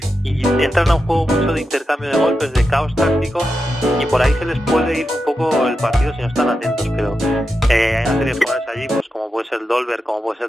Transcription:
0.02 fingered electric bass G1, closed hi-hat
0.29 tonewheel organ G2 D3
0.43 tonewheel organ G3 B3 D4, clean electric guitar B3 D4 G4, upright piano D4 G4 B4, closed hi-hat
0.72 fingered electric bass G1, closed hi-hat
0.86 fingered electric bass A1, kick, cross-stick, closed hi-hat
1.14 fingered electric bass G1, tonewheel organ G2 D3
1.28 fingered electric bass A1, tonewheel organ G3 B3 D4, clean electric guitar B3 D4 G4, upright piano D4 G4 B4, closed hi-hat
1.56 tonewheel organ B3 D4, closed hi-hat
1.71 closed hi-hat
1.99 tonewheel organ A2
2.12 tonewheel organ E3 A3 C#4, clean electric guitar C#4 E4 A4, upright piano E4 A4 C#5, closed hi-hat
2.40 tonewheel organ A2, closed hi-hat
2.55 fingered electric bass A1, kick, cross-stick, closed hi-hat
2.83 tonewheel organ A2
2.97 fingered electric bass F#1, tonewheel organ E3 A3 C#4, clean electric guitar C#4 E4 A4, upright piano E4 A4 C#5, closed hi-hat
3.25 tonewheel organ A2, closed hi-hat
3.40 fingered electric bass B1, crash
3.67 tonewheel organ B2
3.81 upright piano F#3 B3 D4 A4, tonewheel organ F#3 B3 D4, clean electric guitar B3 D4 F#4, closed hi-hat
4.09 fingered electric bass A1, closed hi-hat
4.24 upright piano B4, kick, cross-stick, closed hi-hat
4.52 fingered electric bass C#2, tonewheel organ B2
4.67 fingered electric bass D2, tonewheel organ F#3 B3 D4, clean electric guitar B3 D4 F#4, upright piano B4, cross-stick, closed hi-hat
4.94 tonewheel organ B3 D4, upright piano D5, closed hi-hat
5.09 upright piano B4, closed hi-hat
5.37 tonewheel organ B2
5.51 tonewheel organ F#3 B3 D4, clean electric guitar B3 D4 F#4, upright piano E5, closed hi-hat
5.78 tonewheel organ B2, upright piano D5, closed hi-hat
5.89 upright piano F5
5.93 fingered electric bass B1, upright piano F#5, kick, cross-stick, closed hi-hat
6.21 tonewheel organ B2
6.36 tonewheel organ F#3 B3 D4, clean electric guitar B3 D4 F#4, upright piano D5, closed hi-hat
6.63 tonewheel organ B2, upright piano E5, muted clean electric guitar stroke, closed hi-hat
6.78 fingered electric bass A1, upright piano E3 A3 C#4, closed hi-hat
7.06 tonewheel organ A2
7.20 clean electric guitar E3 A3 C#4, tonewheel organ E3 A3 C#4, closed hi-hat
7.48 fingered electric bass A1, closed hi-hat
7.62 fingered electric bass B1, kick, cross-stick, closed hi-hat
7.91 fingered electric bass A1, tonewheel organ A2
8.05 fingered electric bass B1, clean electric guitar E3 A3 C#4, tonewheel organ E3 A3 C#4, upright piano F#5, closed hi-hat
8.32 tonewheel organ A3 C#4, closed hi-hat
8.47 upright piano E5, closed hi-hat
8.75 tonewheel organ A2
8.89 clean electric guitar E3 A3 C#4, tonewheel organ E3 A3 C#4, upright piano C#5, closed hi-hat

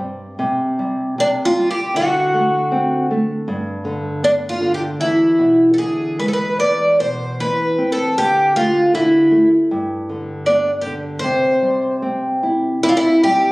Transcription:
Already playing: nylon-string guitar G2 G3
0.39 nylon-string guitar C3
0.79 nylon-string guitar G3
1.18 nylon-string guitar C3, twelve-string acoustic guitar D4
1.45 twelve-string acoustic guitar F4
1.57 nylon-string guitar G3
1.71 twelve-string acoustic guitar G4
1.94 nylon-string guitar D3, twelve-string acoustic guitar F#4
2.34 nylon-string guitar A3
2.72 nylon-string guitar C4
3.11 nylon-string guitar A3
3.48 nylon-string guitar G2
3.85 nylon-string guitar D3
4.23 nylon-string guitar B3, twelve-string acoustic guitar D4
4.49 twelve-string acoustic guitar F4
4.61 nylon-string guitar D3
4.74 twelve-string acoustic guitar G4
5.00 nylon-string guitar E2, twelve-string acoustic guitar E4
5.39 nylon-string guitar B2
5.74 twelve-string acoustic guitar A4
5.78 nylon-string guitar D3, twelve-string acoustic guitar G#4
6.19 nylon-string guitar G#3, twelve-string acoustic guitar B4
6.28 twelve-string acoustic guitar A4
6.33 twelve-string acoustic guitar B4
6.59 nylon-string guitar E2, twelve-string acoustic guitar D5
7.00 nylon-string guitar B2, twelve-string acoustic guitar C5
7.40 nylon-string guitar E3, twelve-string acoustic guitar B4
7.78 nylon-string guitar C4
7.92 twelve-string acoustic guitar A4
8.18 nylon-string guitar D3, twelve-string acoustic guitar G4
8.56 nylon-string guitar A3, twelve-string acoustic guitar F4
8.94 nylon-string guitar D3, twelve-string acoustic guitar E4
9.31 nylon-string guitar A3
9.71 nylon-string guitar G2
10.09 nylon-string guitar D3
10.46 nylon-string guitar B3, twelve-string acoustic guitar D4
10.81 twelve-string acoustic guitar G4
10.86 nylon-string guitar D3
11.19 twelve-string acoustic guitar C5
11.24 nylon-string guitar C3
11.62 nylon-string guitar G3
12.02 nylon-string guitar C4
12.43 nylon-string guitar E4
12.83 nylon-string guitar C3, twelve-string acoustic guitar E4
12.89 twelve-string acoustic guitar F4
12.97 twelve-string acoustic guitar E4
13.23 nylon-string guitar G3, twelve-string acoustic guitar G4

